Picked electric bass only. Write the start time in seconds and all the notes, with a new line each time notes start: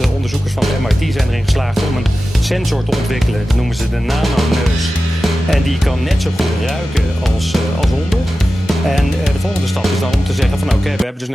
0.04 G1
0.33 G1
0.62 G1
0.91 G1
1.20 G1
1.49 G1
1.77 G1
2.06 G1
2.35 A1
2.64 A1
2.93 A1
3.22 A1
3.51 B1
3.80 B1
4.08 B1
4.37 D#2
4.66 E2
4.96 E2
5.24 E2
5.53 E2
5.82 E2
6.11 F#2
6.40 E2
6.68 D2
6.97 E2
7.26 E2
7.54 E2
7.84 E2
8.12 E2
8.41 F#2
8.70 E2
8.98 E2
9.27 F#2
9.56 F#2
9.84 F#2
10.14 F#2
10.42 F#2
10.71 G2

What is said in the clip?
onderzoekers van het MIT zijn erin geslaagd om een sensor te ontwikkelen. Dat noemen ze de nanoneus. En die kan net zo goed ruiken als, als honden... En de volgende stap is dan om te zeggen van oké, we hebben dus een